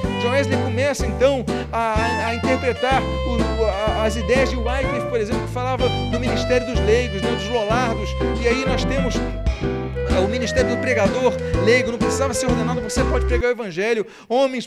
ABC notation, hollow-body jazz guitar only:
X:1
M:4/4
L:1/8
Q:"Swing" 1/4=125
K:C
V:1 name="Hollow-body jazz guitar"
[D,G,B,DG] z [D,G,B,DG] z [D,G,B,DG] z [D,G,B,DG] z | [F,A,CEA] z [F,A,CEA] z [F,A,CEA] z [F,A,CEA] z | [D,A,DFA] z [D,A,DFA] z [D,A,DFA] z [D,A,DFA] z | [D,F,B,DG] z [D,F,B,DG] z [D,F,B,DG] z [D,F,B,DG] z |
[C,G,B,EG] z [C,G,B,EG] z [C,G,B,EG] z [C,G,B,EG] z | [C,G,B,EG] z [C,G,B,EG] z [C,G,B,EG] z [C,G,B,EG] z | [E,A,CEB] z [E,A,CEB] z [E,A,CEB] z [E,A,CEB] z |]